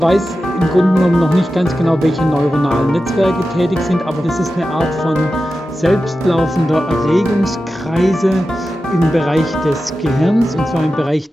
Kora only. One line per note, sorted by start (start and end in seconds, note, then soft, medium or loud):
0.00 0.66 F3 medium
0.00 0.97 A#3 medium
0.00 0.67 D5 medium
0.08 1.60 F4 medium
0.43 1.84 G4 medium
0.61 1.71 D#3 medium
0.78 1.13 D#4 medium
0.96 2.14 C5 medium
1.13 2.59 D#4 medium
1.31 1.83 A4 medium
1.65 2.76 C3 medium
1.84 2.77 A4 medium
2.18 3.98 C4 medium
2.53 4.21 D4 medium
2.71 3.81 A#2 medium
2.89 4.16 A#4 medium
3.06 3.99 G5 medium
3.23 5.16 A#3 medium
3.76 4.86 F3 medium
3.93 4.86 D5 medium
4.29 5.80 F4 medium
4.63 6.04 G4 medium
4.80 5.91 D#3 medium
4.98 5.32 D#4 medium
5.15 6.34 C5 medium
5.33 6.79 D#4 medium
5.85 6.96 C3 medium
6.03 6.96 A4 medium
6.38 8.18 C4 medium
6.73 8.41 D4 medium
6.90 8.01 A#2 medium
7.08 8.36 A#4 medium
7.25 8.18 G5 medium
7.43 9.36 A#3 medium
7.96 9.06 F3 medium
8.13 9.08 D5 medium
8.49 10.00 F4 medium
8.84 10.25 G4 medium
9.02 10.11 D#3 medium
9.20 9.53 D#4 medium
9.37 10.55 C5 medium
9.53 10.99 D#4 medium
10.06 11.07 C3 medium
10.24 11.07 A4 medium
10.58 11.07 C4 medium
10.93 11.07 D4 medium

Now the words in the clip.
weiß im Grunde genommen noch nicht ganz genau, welche neuronalen Netzwerke tätig sind, aber es ist eine Art von selbstlaufender Erregungskreise im Bereich des Gehirns, und zwar im Bereich